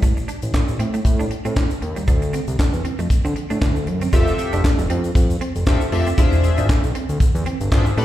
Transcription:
Already playing: A1
0.02 A3, kick, closed hi-hat, shaker
0.17 muted clean electric guitar stroke, shaker
0.28 D4, closed hi-hat, shaker
0.42 A1, closed hi-hat, shaker
0.54 muted clean electric guitar stroke, kick, snare, clap, shaker
0.68 A1, closed hi-hat, shaker
0.79 A2 C4, closed hi-hat
0.94 A3, closed hi-hat, shaker
1.05 A2, kick, closed hi-hat, shaker
1.19 D4, shaker
1.31 muted clean electric guitar stroke, closed hi-hat
1.45 A2 C4, closed hi-hat, shaker
1.56 A3, kick, snare, clap, shaker
1.70 closed hi-hat, shaker
1.82 D#2, muted clean electric guitar stroke, closed hi-hat
1.96 G3, closed hi-hat, shaker
2.08 D2 D4, kick, closed hi-hat, shaker
2.22 muted clean electric guitar stroke, closed hi-hat, shaker
2.33 C4, closed hi-hat, shaker
2.47 C2, closed hi-hat, shaker
2.59 muted clean electric guitar stroke, kick, snare, clap, shaker
2.73 E2, closed hi-hat, shaker
2.85 C4, closed hi-hat
2.99 F2 A3, closed hi-hat, shaker
3.10 D3, kick, closed hi-hat, shaker
3.25 D3 C4, closed hi-hat, shaker
3.36 muted clean electric guitar stroke, closed hi-hat
3.50 A2 D4, closed hi-hat, shaker
3.61 D2 A3, kick, snare, clap, shaker
3.76 shaker
3.87 F#2, muted clean electric guitar stroke, closed hi-hat
4.01 C4, closed hi-hat, shaker
4.13 F1 C4 F4 G4 A4 E5, kick, closed hi-hat, shaker
4.27 closed hi-hat, shaker
4.38 muted clean electric guitar stroke, closed hi-hat, shaker
4.53 F1 D4, closed hi-hat, shaker
4.64 kick, snare, clap, shaker
4.79 F1, closed hi-hat, shaker
4.90 F2 C4, closed hi-hat
5.04 closed hi-hat, shaker
5.15 F2, kick, closed hi-hat, shaker
5.30 closed hi-hat, shaker
5.41 C4, closed hi-hat
5.55 F1, closed hi-hat, shaker
5.66 C4 F4 G4 A4 E5, muted clean electric guitar stroke, kick, snare, clap, shaker
5.81 closed hi-hat, shaker
5.92 F1 A3 C4 F4 G4 A4 E5, open hi-hat
6.06 C4, closed hi-hat, shaker
6.18 E1 D4 E4 F4 G#4 C5 E5, kick, closed hi-hat, shaker
6.32 closed hi-hat, shaker
6.44 muted clean electric guitar stroke, closed hi-hat, shaker
6.57 G#1 D4, closed hi-hat, shaker
6.69 kick, snare, clap, shaker
6.83 B1, closed hi-hat, shaker
6.95 C4, closed hi-hat
7.09 D2, closed hi-hat, shaker
7.20 E2, kick, closed hi-hat, shaker
7.35 E2, closed hi-hat, shaker
7.46 C4, closed hi-hat
7.61 G1, closed hi-hat, shaker
7.71 G#1 D4 F4 G#4 C5 E5, muted clean electric guitar stroke, kick, snare, clap, shaker
7.86 shaker
7.97 A1 A3 C4 G4 A4 B4 D5, open hi-hat

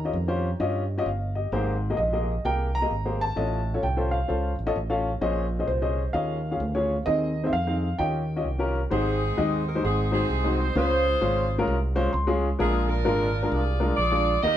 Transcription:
Already playing: D#3 A#5
0.05 C#4 F4 G4 D#5
0.13 F2
0.28 C#4 F4 G4 C5
0.60 G2 C#4 F4 G4 D#5
0.98 C#4 F4 G4 D#5
1.06 G1 F5
1.35 G4 D#5
1.52 G#1 G#2 A#3 G4 G#4 C5
1.90 A#3 G4 G#4 D#5
1.97 A#1 D#5
2.12 A#3 G4 G#4 D#5
2.45 C2 A#3 G4 G#4 A#4 G5
2.75 A#5
2.82 A#3 G4 G#4 D#5
2.91 G#1
3.05 A#3 G4 G#4 C5
3.21 A5
3.36 A1 A2 C#4 F4 A4 D#5
3.74 C#4 F4 A4 C#5
3.83 C2 G5
3.97 C#4 F4 A4 C5
4.11 F5
4.28 C#2 C#4 F4 A4 C5
4.59 A1
4.67 C#4 F4 A4 D#5
4.76 A1
4.90 C#4 F4 A4 F5
5.21 A#1 A#2 C#4 G#4 C5 D#5
5.59 C#4 G#4 C5 D#5
5.67 C2 C5
5.82 C#4 G#4 C5 D#5
6.13 D#2 D#3 C#4 F4 G#4 D#5 F5
6.51 C#4 F4 G#4 F5
6.60 D2
6.75 C#4 F4 G#4 C#5
7.06 D#2 D#3 C4 D#4 G#4 D#5
7.44 C4 D#4 G#4 C5 E5
7.53 F2 F5
7.67 C4 D#4 G#4 F5
7.99 D#2 D#3 C#4 F4 G4 D#5 G5
8.36 C#4 F4 G4 D#5
8.45 C2
8.59 C#4 F4 G4 A#4
8.90 G#1 G#2 G#3 C4 D#4 G4 G#4 C5
9.37 D#2 G#3 D#4 G4 D#5
9.67 A#4
9.75 G#3 D#4 G4 C5
9.83 G#1 G#2 C4 D#4 G#4
10.12 G#3 C4 D#4 F#4 G#4 C5
10.30 C2
10.44 G#3 D#4 F#4 C5
10.59 C5
10.75 C#2 C#3 G#3 C#4 F4 G#4 C5
11.21 G#1 G#3 C#4 F4 C5
11.58 G#3 C#4 F4 A#4
11.67 C2
11.96 G#3 C#4 F4 C5
12.13 C#2 C6
12.27 G#3 C#4 F4 G#4
12.59 A#1 A#2 G#3 D4 F4 G#4 A#4
12.88 D4 F4 A#4
13.05 G#1 G#3 D4 F4 A#4
13.43 G#3 D4 F4 A#4
13.51 C2 F4 G#4 D5
13.80 G#3 D4 F4 A#4
13.96 A#1 F4 G#4 D5
14.11 G#3 D4 F4 G#4
14.42 D#2 D#3 A#3 D#4 G4 A#4 D#5

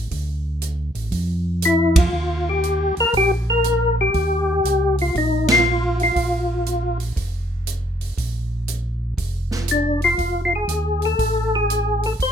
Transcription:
0.11 D2, kick, open hi-hat
0.62 closed hi-hat
0.95 A1, open hi-hat
1.12 F2, kick, open hi-hat
1.62 E4, closed hi-hat
1.96 F4, kick, ride
2.13 D#2
2.49 G4
2.64 closed hi-hat
2.97 D#2 A#4, open hi-hat
3.13 A#1, kick, open hi-hat
3.17 G4
3.50 A#4
3.64 closed hi-hat
4.01 G4
4.14 D#2, kick, open hi-hat
4.64 C#2, closed hi-hat
4.98 F4, open hi-hat
5.15 A#1 D#4, kick, open hi-hat
5.48 F4, snare, ride
6.00 F4, open hi-hat
6.16 A#1, kick, open hi-hat
6.66 closed hi-hat
7.00 open hi-hat
7.16 F1, kick, open hi-hat
7.67 closed hi-hat
8.01 open hi-hat
8.17 A#1, kick, open hi-hat
8.68 closed hi-hat
9.17 F1, kick, open hi-hat
9.51 snare
9.68 D4, closed hi-hat
10.02 F4, open hi-hat
10.18 F1, kick, open hi-hat
10.45 F4
10.55 G#4
10.68 D#2, closed hi-hat
11.02 A4, open hi-hat
11.19 A1, kick, open hi-hat
11.56 G#4
11.70 closed hi-hat
12.03 A4, open hi-hat
12.19 F1 C5, kick, open hi-hat

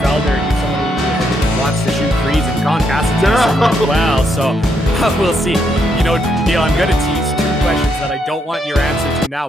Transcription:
Already playing: D3 F#3 A3 E5
0.04 D2 D3 F#3, kick, snare, closed hi-hat
0.27 D2 F#3 A3 F#5, kick
0.50 A1 D4 F#5, kick, closed hi-hat
0.73 A3 F#4
0.96 D2 F#3 A3, snare
1.19 B1 D3 F#4, snare
1.31 snare
1.41 A1 A2 E3 A3 A4 C#5 E5, kick, crash
1.63 A1 A2 E3 A4 C#5 E5, closed hi-hat
1.86 A1 A2 E3 A4 C#5 E5, snare, closed hi-hat
2.11 A1 A2 E3 A3 E5, kick, closed hi-hat
2.33 E2 A2 E3 A4 C#5 E5 F#5, kick, closed hi-hat
2.47 snare
2.56 A2 E3, closed hi-hat
2.69 G#5
2.79 A1 A2 E3 A4 C#5 E5 A5, kick, snare, closed hi-hat
3.03 A1 A2 E3 A3 F#5, kick, snare, closed hi-hat
3.24 A1 A2 E3 A3 A4 C#5 E5 F#5, kick, closed hi-hat
3.48 A1 A2 E3 A4 C#5 F#5, closed hi-hat
3.70 A1 A2 E3 A4 C#5 E5, snare, closed hi-hat
3.94 A1 A2 E3 A3, kick, closed hi-hat
4.17 E2 A2 E3 A4 C#5 E5, kick, closed hi-hat
4.41 A2 E3, closed hi-hat
4.63 D2 A2 E3 A4 C#5 E5, kick, snare, closed hi-hat
4.86 E1 E2 B2 E3 G#3 B3 G#4 B4 E5, kick, snare, closed hi-hat
5.08 E1 E2 B2 E3 G#3 B3 E4 G#4 E5, closed hi-hat
5.31 E1 E2 B2 E3 G#3 G#4 B4 E5, closed hi-hat
5.53 E1 E2 B2 E3 G#3 G#4 B4 C#5 F#5, snare, closed hi-hat
5.77 E1 E2 B2 E3 G#3 B3 E5, kick, closed hi-hat
6.00 B1 E2 B2 E3 G#3 G#4 B4 E5 F#5, kick, closed hi-hat
6.23 E2 B2 E3 G#3 G#5, closed hi-hat
6.36 snare
6.46 E1 E2 B2 E3 G#3 G#4 B4 E5, kick, snare, closed hi-hat
6.68 C#2 E2 B2 E3 G#3 B3 F#5, kick, closed hi-hat
6.91 D2 D3 A3 D4 F#4 A4 D5 F#5, kick, closed hi-hat
7.14 D2 D3 A3 F#4 A4 B4, closed hi-hat
7.36 D2 D3 A3 F#4 A4 D5, snare, closed hi-hat
7.59 D2 D3 A3 D4, kick, closed hi-hat
7.84 kick, crash
8.54 D5
8.75 E1 E2 B2 E3 G#3 B3 E4 G#4 B4 E5, kick, closed hi-hat
8.87 closed hi-hat
8.99 E1, closed hi-hat
9.10 closed hi-hat
9.20 E1 E3 G#3 B3 E4 G#4 B4, snare, closed hi-hat

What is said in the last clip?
Felder, he's someone who has wants to shoot threes, and Colin Castleton no. is someone as well. So uh, we'll see. You know, Neil, I'm going to tease two questions that I don't want your answer to now,